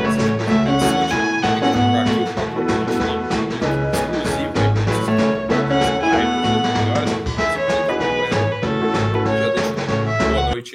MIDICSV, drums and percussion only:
0, 0, Header, 1, 2, 480
1, 0, Start_track
1, 0, Key_signature, 4, "major"
1, 0, Tempo, 312826
1, 1717, Time_signature, 4, 2, 24, 8
1, 16163, End_track
2, 0, Start_track
2, 0, Title_t, "Drums"
2, 286, Note_on_c, 9, 36, 24
2, 287, Note_on_c, 9, 38, 62
2, 287, Note_on_c, 9, 44, 53
2, 440, Note_off_c, 9, 36, 0
2, 441, Note_off_c, 9, 38, 0
2, 441, Note_off_c, 9, 44, 0
2, 592, Note_on_c, 9, 38, 41
2, 745, Note_off_c, 9, 38, 0
2, 763, Note_on_c, 9, 25, 50
2, 763, Note_on_c, 9, 38, 47
2, 765, Note_on_c, 9, 36, 27
2, 916, Note_off_c, 9, 38, 0
2, 918, Note_off_c, 9, 36, 0
2, 1240, Note_on_c, 9, 38, 62
2, 1240, Note_on_c, 9, 44, 63
2, 1241, Note_on_c, 9, 36, 18
2, 1393, Note_off_c, 9, 38, 0
2, 1393, Note_off_c, 9, 44, 0
2, 1394, Note_off_c, 9, 36, 0
2, 1536, Note_on_c, 9, 38, 43
2, 1690, Note_off_c, 9, 38, 0
2, 1713, Note_off_c, 9, 25, 0
2, 1713, Note_on_c, 9, 25, 55
2, 1713, Note_on_c, 9, 38, 48
2, 1718, Note_on_c, 9, 36, 29
2, 1867, Note_off_c, 9, 38, 0
2, 1871, Note_off_c, 9, 36, 0
2, 2194, Note_on_c, 9, 38, 60
2, 2194, Note_on_c, 9, 44, 55
2, 2197, Note_on_c, 9, 36, 20
2, 2347, Note_off_c, 9, 38, 0
2, 2347, Note_off_c, 9, 44, 0
2, 2350, Note_off_c, 9, 36, 0
2, 2495, Note_on_c, 9, 38, 39
2, 2648, Note_off_c, 9, 38, 0
2, 2674, Note_off_c, 9, 25, 0
2, 2674, Note_on_c, 9, 25, 45
2, 2674, Note_on_c, 9, 38, 42
2, 2675, Note_on_c, 9, 36, 24
2, 2828, Note_off_c, 9, 38, 0
2, 2829, Note_off_c, 9, 36, 0
2, 3154, Note_on_c, 9, 36, 25
2, 3155, Note_on_c, 9, 38, 64
2, 3155, Note_on_c, 9, 44, 66
2, 3308, Note_off_c, 9, 36, 0
2, 3309, Note_off_c, 9, 38, 0
2, 3309, Note_off_c, 9, 44, 0
2, 3455, Note_on_c, 9, 38, 41
2, 3608, Note_off_c, 9, 38, 0
2, 3627, Note_off_c, 9, 25, 0
2, 3627, Note_on_c, 9, 25, 52
2, 3627, Note_on_c, 9, 38, 49
2, 3631, Note_on_c, 9, 36, 27
2, 3780, Note_off_c, 9, 38, 0
2, 3784, Note_off_c, 9, 36, 0
2, 4112, Note_on_c, 9, 36, 17
2, 4113, Note_on_c, 9, 38, 59
2, 4113, Note_on_c, 9, 44, 56
2, 4265, Note_off_c, 9, 36, 0
2, 4267, Note_off_c, 9, 38, 0
2, 4267, Note_off_c, 9, 44, 0
2, 4411, Note_on_c, 9, 38, 42
2, 4564, Note_off_c, 9, 38, 0
2, 4589, Note_on_c, 9, 36, 26
2, 4592, Note_off_c, 9, 25, 0
2, 4592, Note_on_c, 9, 25, 49
2, 4592, Note_on_c, 9, 38, 49
2, 4743, Note_off_c, 9, 36, 0
2, 4746, Note_off_c, 9, 38, 0
2, 5066, Note_on_c, 9, 38, 64
2, 5066, Note_on_c, 9, 44, 63
2, 5069, Note_on_c, 9, 36, 17
2, 5220, Note_off_c, 9, 38, 0
2, 5220, Note_off_c, 9, 44, 0
2, 5223, Note_off_c, 9, 36, 0
2, 5371, Note_on_c, 9, 38, 42
2, 5525, Note_off_c, 9, 38, 0
2, 5544, Note_off_c, 9, 25, 0
2, 5544, Note_on_c, 9, 25, 54
2, 5544, Note_on_c, 9, 38, 52
2, 5547, Note_on_c, 9, 36, 24
2, 5697, Note_off_c, 9, 38, 0
2, 5701, Note_off_c, 9, 36, 0
2, 6027, Note_on_c, 9, 38, 58
2, 6027, Note_on_c, 9, 44, 51
2, 6028, Note_on_c, 9, 36, 27
2, 6180, Note_off_c, 9, 38, 0
2, 6180, Note_off_c, 9, 44, 0
2, 6181, Note_off_c, 9, 36, 0
2, 6330, Note_on_c, 9, 38, 39
2, 6483, Note_off_c, 9, 38, 0
2, 6507, Note_off_c, 9, 25, 0
2, 6507, Note_on_c, 9, 25, 51
2, 6507, Note_on_c, 9, 38, 46
2, 6508, Note_on_c, 9, 36, 23
2, 6660, Note_off_c, 9, 38, 0
2, 6661, Note_off_c, 9, 36, 0
2, 6985, Note_on_c, 9, 38, 65
2, 6985, Note_on_c, 9, 44, 53
2, 6989, Note_on_c, 9, 36, 27
2, 7138, Note_off_c, 9, 38, 0
2, 7138, Note_off_c, 9, 44, 0
2, 7142, Note_off_c, 9, 36, 0
2, 7290, Note_on_c, 9, 38, 44
2, 7444, Note_off_c, 9, 38, 0
2, 7466, Note_off_c, 9, 25, 0
2, 7466, Note_on_c, 9, 25, 54
2, 7466, Note_on_c, 9, 38, 52
2, 7469, Note_on_c, 9, 36, 22
2, 7619, Note_off_c, 9, 38, 0
2, 7623, Note_off_c, 9, 36, 0
2, 7950, Note_on_c, 9, 38, 65
2, 7950, Note_on_c, 9, 44, 54
2, 7952, Note_on_c, 9, 36, 18
2, 8104, Note_off_c, 9, 38, 0
2, 8104, Note_off_c, 9, 44, 0
2, 8105, Note_off_c, 9, 36, 0
2, 8433, Note_off_c, 9, 25, 0
2, 8433, Note_on_c, 9, 25, 50
2, 8433, Note_on_c, 9, 36, 19
2, 8433, Note_on_c, 9, 38, 50
2, 8586, Note_off_c, 9, 38, 0
2, 8587, Note_off_c, 9, 36, 0
2, 8913, Note_on_c, 9, 36, 21
2, 8913, Note_on_c, 9, 38, 62
2, 8913, Note_on_c, 9, 44, 56
2, 9067, Note_off_c, 9, 36, 0
2, 9067, Note_off_c, 9, 38, 0
2, 9067, Note_off_c, 9, 44, 0
2, 9395, Note_off_c, 9, 25, 0
2, 9395, Note_on_c, 9, 25, 49
2, 9395, Note_on_c, 9, 36, 28
2, 9395, Note_on_c, 9, 38, 52
2, 9548, Note_off_c, 9, 38, 0
2, 9549, Note_off_c, 9, 36, 0
2, 9874, Note_on_c, 9, 44, 52
2, 10028, Note_off_c, 9, 44, 0
2, 10181, Note_on_c, 9, 38, 61
2, 10335, Note_off_c, 9, 38, 0
2, 10358, Note_on_c, 9, 38, 79
2, 10512, Note_off_c, 9, 38, 0
2, 10663, Note_on_c, 9, 47, 87
2, 10816, Note_off_c, 9, 47, 0
2, 10838, Note_on_c, 9, 38, 55
2, 10838, Note_on_c, 9, 44, 55
2, 10991, Note_off_c, 9, 38, 0
2, 10991, Note_off_c, 9, 44, 0
2, 11139, Note_on_c, 9, 36, 70
2, 11143, Note_on_c, 9, 49, 77
2, 11293, Note_off_c, 9, 36, 0
2, 11296, Note_off_c, 9, 49, 0
2, 11319, Note_on_c, 9, 36, 26
2, 11323, Note_off_c, 9, 25, 0
2, 11323, Note_on_c, 9, 25, 47
2, 11323, Note_on_c, 9, 38, 44
2, 11472, Note_off_c, 9, 36, 0
2, 11476, Note_off_c, 9, 38, 0
2, 11797, Note_on_c, 9, 36, 20
2, 11800, Note_on_c, 9, 38, 65
2, 11800, Note_on_c, 9, 44, 51
2, 11951, Note_off_c, 9, 36, 0
2, 11954, Note_off_c, 9, 38, 0
2, 11954, Note_off_c, 9, 44, 0
2, 12276, Note_off_c, 9, 25, 0
2, 12276, Note_on_c, 9, 25, 46
2, 12276, Note_on_c, 9, 36, 19
2, 12276, Note_on_c, 9, 38, 46
2, 12429, Note_off_c, 9, 36, 0
2, 12429, Note_off_c, 9, 38, 0
2, 12755, Note_on_c, 9, 38, 66
2, 12755, Note_on_c, 9, 44, 53
2, 12756, Note_on_c, 9, 36, 23
2, 12909, Note_off_c, 9, 38, 0
2, 12909, Note_off_c, 9, 44, 0
2, 12910, Note_off_c, 9, 36, 0
2, 13233, Note_off_c, 9, 25, 0
2, 13233, Note_on_c, 9, 25, 54
2, 13233, Note_on_c, 9, 38, 48
2, 13236, Note_on_c, 9, 36, 21
2, 13386, Note_off_c, 9, 38, 0
2, 13389, Note_off_c, 9, 36, 0
2, 13715, Note_on_c, 9, 38, 64
2, 13715, Note_on_c, 9, 44, 56
2, 13716, Note_on_c, 9, 36, 19
2, 13869, Note_off_c, 9, 38, 0
2, 13869, Note_off_c, 9, 44, 0
2, 13870, Note_off_c, 9, 36, 0
2, 14197, Note_off_c, 9, 25, 0
2, 14197, Note_on_c, 9, 25, 47
2, 14197, Note_on_c, 9, 38, 43
2, 14199, Note_on_c, 9, 36, 24
2, 14350, Note_off_c, 9, 38, 0
2, 14352, Note_off_c, 9, 36, 0
2, 14678, Note_on_c, 9, 38, 70
2, 14678, Note_on_c, 9, 44, 67
2, 14680, Note_on_c, 9, 36, 23
2, 14832, Note_off_c, 9, 38, 0
2, 14832, Note_off_c, 9, 44, 0
2, 14834, Note_off_c, 9, 36, 0
2, 14985, Note_on_c, 9, 38, 43
2, 15138, Note_off_c, 9, 38, 0
2, 15160, Note_off_c, 9, 25, 0
2, 15160, Note_on_c, 9, 25, 51
2, 15160, Note_on_c, 9, 38, 51
2, 15161, Note_on_c, 9, 36, 23
2, 15313, Note_off_c, 9, 38, 0
2, 15315, Note_off_c, 9, 36, 0
2, 15644, Note_on_c, 9, 38, 68
2, 15644, Note_on_c, 9, 44, 48
2, 15645, Note_on_c, 9, 36, 24
2, 15798, Note_off_c, 9, 38, 0
2, 15798, Note_off_c, 9, 44, 0
2, 15799, Note_off_c, 9, 36, 0
2, 16163, Note_off_c, 9, 25, 0
2, 16163, End_track
0, 0, End_of_file